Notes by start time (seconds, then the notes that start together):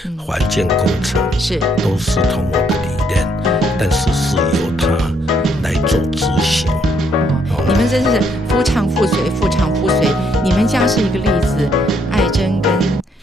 0.40 G#1 G#2, kick, closed hi-hat
0.69 F#1 B3 F#4 G#4 D#5, closed hi-hat
0.86 B1, snare, closed hi-hat
1.14 B3 F#4 G#4 A#4, kick, closed hi-hat
1.32 A#1, kick, closed hi-hat
1.61 G#1 B3 F#4 G#4 D#5, snare, closed hi-hat
1.78 A1, snare, closed hi-hat
2.07 A#1 G#4 D#5, kick, closed hi-hat
2.16 B3 F#4 G#4 D#5
2.24 B1 B2, kick, closed hi-hat
2.53 G#1 B3 F#4 G#4 D#5, closed hi-hat
2.69 F#1 B4 G#5, snare, closed hi-hat
2.99 D#5 B5, kick, closed hi-hat
3.16 G#1 G#2, kick, closed hi-hat
3.44 C4 F#4 G#4 D#5, closed hi-hat
3.61 B1 C5 G#5, snare, closed hi-hat
3.91 C2 A#4 F#5, kick, closed hi-hat
4.07 C#2 C#3, kick, closed hi-hat
4.22 snare
4.36 D#2 B3 E4 G#4 C#5, closed hi-hat
4.53 E2, snare, closed hi-hat
4.82 B3 E4 G#4 C#5, kick, closed hi-hat
4.99 D#2, kick, closed hi-hat
5.28 B3 E4 G#4 D#5, snare, closed hi-hat
5.45 C#2, snare, closed hi-hat
5.74 D2 G#4 E5, kick, closed hi-hat
5.83 B3 E4 G#4 C#5
5.91 D#2 D#3, kick, closed hi-hat
6.20 C#2 A#4 F#5, closed hi-hat
6.37 D#2 B4 G#5, snare, closed hi-hat
6.67 D#5 B5, kick, closed hi-hat
6.84 D#2 D#3, kick, snare
6.98 snare
7.12 A#3 D#4 G4 C#5
7.21 high tom
7.29 F#1, mid tom
7.58 G1 G4 C#5, floor tom
7.67 A#3 D#4 G4 C#5, floor tom
7.75 G#1 G#2 F#3 G#3 B3 D#4, kick, crash
8.04 A#1 B3 F#4 G#4 D#5, closed hi-hat
8.20 G#1, snare, closed hi-hat
8.49 B3 F#4 G#4 B4, kick, closed hi-hat
8.67 D#2, kick, closed hi-hat
8.96 B4 G#5, closed hi-hat
9.12 B1 C#6, snare, closed hi-hat
9.41 D#2 D#5 B5, kick, closed hi-hat
9.58 B1 B2 G#3, kick, closed hi-hat
9.74 snare
9.87 C#2 B3 F#4 G#4 D#5, closed hi-hat
10.04 B1 F#5 D#6, snare, closed hi-hat
10.34 A#4 F#5, kick, closed hi-hat
10.50 G#1 G#2 C4, kick, closed hi-hat
10.79 C4 F#4 G#4 D#5, snare, closed hi-hat
10.96 B1, snare, closed hi-hat
11.26 C2 C4 F#4 G#4 D#5, kick, closed hi-hat
11.43 C#2 C#3 E3 B3 C#4, kick, closed hi-hat
11.58 snare
11.71 B1 B3 E4 G#4 C#5, closed hi-hat
11.88 A#1, snare, closed hi-hat
12.17 B3 E4 G#4 A#4, kick, closed hi-hat
12.35 G#1, kick, closed hi-hat
12.64 B3 E4 G#4 A#4, snare, closed hi-hat
12.80 C#2, snare, closed hi-hat